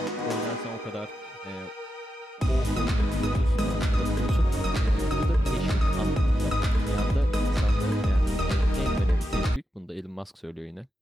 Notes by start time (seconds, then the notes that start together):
Already playing: G#1 G#3 B3 D#4 B4 D#5 G#5 D#6, riser
0.07 kick, snare, closed hi-hat, shaker
0.18 G#2 D#3 G#3 B3 F#4, closed hi-hat
0.30 snare, open hi-hat, shaker
0.42 G#1 G#3 B3 D#4 B4 D#5, closed hi-hat, shaker
0.54 A#4 G5
2.41 G#1 G#3 B3 D#4 B4 D#5 D#6, kick, closed hi-hat, crash, downlifter, shaker
2.53 closed hi-hat
2.65 open hi-hat, shaker
2.76 G#1 G#3 B3 D#4 B4 D#5 D#6, closed hi-hat, shaker
2.88 kick, clap, closed hi-hat, shaker
3.00 cross-stick, closed hi-hat
3.12 open hi-hat, shaker
3.23 G#1 G#3 B3 D#4 B4 D#5 D#6, closed hi-hat, shaker
3.35 kick, closed hi-hat, shaker
3.47 closed hi-hat
3.58 G#1 G#3 B3 D#4 B4 D#5 D#6, cross-stick, open hi-hat, shaker
3.70 closed hi-hat, shaker
3.82 kick, clap, closed hi-hat, shaker
3.94 G#1 G#3 B3 D#4 B4 D#5 D#6, closed hi-hat
4.05 open hi-hat, shaker
4.17 cross-stick, closed hi-hat, shaker
4.29 F#1 F#3 C#4 D#4 A#4 D#5 D#6, kick, closed hi-hat, shaker
4.41 closed hi-hat
4.52 open hi-hat, shaker
4.64 F#1 F#3 C#4 D#4 A#4 D#5 D#6, closed hi-hat, shaker
4.76 kick, clap, closed hi-hat, shaker
4.87 cross-stick, closed hi-hat
4.99 open hi-hat, shaker
5.11 F#1 F#3 C#4 D#4 A#4 D#5 D#6, closed hi-hat, shaker
5.23 kick, closed hi-hat, shaker
5.34 cross-stick, closed hi-hat
5.46 F#1 F#3 C#4 D#4 A#4 D#5 D#6, open hi-hat, shaker
5.58 closed hi-hat, shaker
5.69 kick, clap, closed hi-hat, shaker
5.81 F#1 F#3 C#4 D#4 A#4 D#5 D#6, closed hi-hat
5.93 open hi-hat, shaker
6.05 closed hi-hat, shaker
6.16 G#1 G#3 B3 D#4 B4 D#5 D#6, kick, closed hi-hat, shaker
6.28 closed hi-hat
6.40 open hi-hat, shaker
6.51 G#1 G#3 B3 D#4 B4 D#5 D#6, closed hi-hat, shaker
6.63 kick, clap, closed hi-hat, shaker
6.75 cross-stick, closed hi-hat
6.87 open hi-hat, shaker
6.98 G#1 G#3 B3 D#4 B4 D#5 D#6, closed hi-hat, shaker
7.10 kick, closed hi-hat, shaker
7.22 closed hi-hat
7.33 G#1 G#3 B3 D#4 B4 D#5 D#6, cross-stick, open hi-hat, shaker
7.45 closed hi-hat, shaker
7.57 kick, clap, closed hi-hat, shaker
7.69 G#2 G#3 B3 D#4 B4 D#5 D#6, closed hi-hat
7.80 open hi-hat, shaker
7.92 cross-stick, closed hi-hat, shaker
8.04 D#1 D#3 G3 A#3 G4 D#6, kick, closed hi-hat, shaker
8.16 closed hi-hat
8.27 open hi-hat, shaker
8.39 D#1 G3 A#3 D#4 A#4 D#5 D#6, closed hi-hat, shaker
8.50 kick, clap, closed hi-hat, shaker
8.62 cross-stick, closed hi-hat
8.74 open hi-hat, shaker
8.86 D#1 G3 A#3 D#4 A#4 D#5 D#6, closed hi-hat, shaker
8.98 kick, closed hi-hat, shaker
9.09 cross-stick, closed hi-hat
9.21 open hi-hat, shaker
9.33 D#1 G3 A#3 D#4 A#4 D#5 D#6, closed hi-hat, shaker
9.44 kick, clap, closed hi-hat, shaker